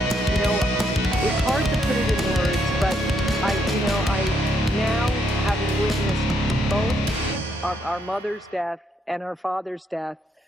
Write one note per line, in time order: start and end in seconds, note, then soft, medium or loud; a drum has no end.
0.00 0.92 B4 medium
0.00 0.90 D#5 loud
0.06 0.21 B1 medium
0.06 0.14 F#4 medium
0.06 0.14 B4 loud
0.10 0.21 F#4 medium
0.10 snare loud
0.10 crash medium
0.14 0.21 B4 medium
0.21 0.29 F#4 medium
0.21 0.29 B4 loud
0.27 0.39 E1 medium
0.27 0.35 F#4 medium
0.27 0.36 B4 medium
0.27 kick medium
0.36 0.43 F#4 medium
0.36 0.44 B4 loud
0.36 kick medium
0.44 0.56 B1 loud
0.44 0.51 F#4 medium
0.44 0.52 B4 medium
0.44 kick loud
0.44 crash medium
0.52 0.59 F#4 medium
0.52 0.60 B4 loud
0.59 0.73 B1 medium
0.59 0.66 F#4 medium
0.59 0.68 B4 medium
0.59 kick loud
0.67 0.74 F#4 medium
0.67 0.75 B4 medium
0.75 0.90 B1 loud
0.75 0.82 F#4 medium
0.75 0.83 B4 medium
0.79 0.89 F#4 medium
0.79 0.90 B4 loud
0.79 snare loud
0.79 crash medium
0.89 0.97 F#4 medium
0.89 0.98 B4 medium
0.96 1.08 B1 medium
0.96 1.05 F#4 medium
0.96 1.05 B4 loud
0.96 kick medium
1.05 1.13 F#4 medium
1.05 1.13 B4 medium
1.05 kick medium
1.12 1.28 C#1 medium
1.12 2.37 C#2 medium
1.12 2.35 G#2 loud
1.12 2.34 C#3 medium
1.12 1.30 F#5 loud
1.12 kick loud
1.12 crash loud
1.29 1.46 C#1 medium
1.29 1.37 E5 medium
1.38 1.62 E5 medium
1.38 kick medium
1.48 1.78 C#1 medium
1.48 snare loud
1.48 open hi-hat medium
1.62 1.79 D#5 medium
1.62 kick medium
1.74 kick medium
1.79 2.54 C#2 medium
1.79 1.98 C#2 medium
1.79 3.65 C#5 medium
1.79 kick loud
1.79 open hi-hat medium
1.84 2.53 G#2 medium
1.84 2.57 C#3 medium
2.01 2.15 C#1 medium
2.09 kick medium
2.18 2.33 C#1 medium
2.18 snare loud
2.18 open hi-hat soft
2.34 2.51 C#1 medium
2.34 2.52 C#2 medium
2.34 2.53 G#2 medium
2.34 2.56 C#3 medium
2.34 kick medium
2.45 kick medium
2.53 2.70 C#1 medium
2.53 3.85 C#2 medium
2.53 3.85 G#2 medium
2.53 3.83 C#3 medium
2.53 kick loud
2.53 open hi-hat medium
2.73 2.88 C#1 medium
2.82 kick medium
2.91 3.07 C#1 medium
2.91 snare loud
2.91 open hi-hat medium
3.10 3.26 C#1 medium
3.10 kick medium
3.19 kick medium
3.28 3.44 C#1 medium
3.28 4.05 C#2 medium
3.28 4.06 G#2 medium
3.28 4.07 C#3 medium
3.28 kick loud
3.28 snare medium
3.48 3.64 C#1 medium
3.48 snare medium
3.67 3.84 C#2 medium
3.67 snare medium
3.85 4.04 G#1 medium
3.85 4.03 C#2 medium
3.85 4.05 G#2 medium
3.85 4.05 C#3 medium
3.85 snare medium
4.04 6.99 C#1 medium
4.04 7.06 C#2 medium
4.04 7.08 G#2 medium
4.04 7.10 C#3 loud
4.04 kick loud
4.04 crash medium
4.27 kick medium
4.27 crash soft
4.47 crash soft
4.67 kick medium
4.67 crash soft
4.87 crash soft
5.08 kick medium
5.08 crash soft
5.28 crash soft
5.49 kick medium
5.49 crash soft
5.68 crash medium
5.90 snare medium
6.09 high tom medium
6.30 high tom medium
6.50 mid tom loud
6.71 mid tom medium
6.90 floor tom medium
7.07 7.25 C#1 medium
7.07 7.26 C#2 medium
7.07 7.27 G#2 loud
7.07 7.27 C#3 medium
7.07 kick loud
7.07 snare medium
7.07 crash loud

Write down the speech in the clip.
you know, it's hard to put it in words, but I, you know, I now having witnessed both our, our mother's death and our father's death,